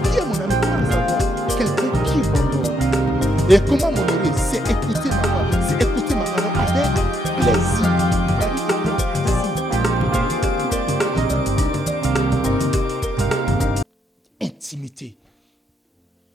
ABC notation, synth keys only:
X:1
M:4/4
L:1/16
Q:"Swing 16ths" 1/4=104
K:Fdor
V:1 name="Synth keys"
[B,FGAcd] z2 [A,B,Fcg]3 [B,FAcfg]4 [A,B,FGcd]3 [C,CEBe]3 | [C,CEBd] z2 [C,E,CBf]3 [C,CEB]4 z [C,CEBf]3 [C,CEBf]2 | [F,FGAe] z2 [F,FGAg]3 [F,A,FGf]4 [F,A,FGe]3 [F,A,FGf]3 | [F,FGAe] z2 [F,A,FGg]3 [F,A,FGf]4 [F,FGAe]3 [F,A,FGf]3 |
[B,FGAcd] z2 [A,B,FGcg]3 [B,FGAcf]4 [A,B,FGcd]3 [C,CEBe]3 | [C,CEBd] z2 [C,E,CBf]3 [C,CEB]4 z [C,CEBf]3 [C,CEBf]2 |]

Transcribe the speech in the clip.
qui est mon ami? Comment le savoir? Quelqu'un qui m'honore. Et comment m'honorer? C'est écouter ma voix, c'est écouter ma parole avec plaisir. Marie était assise confortablement en train d'écouter Jésus confortablement. Intimité.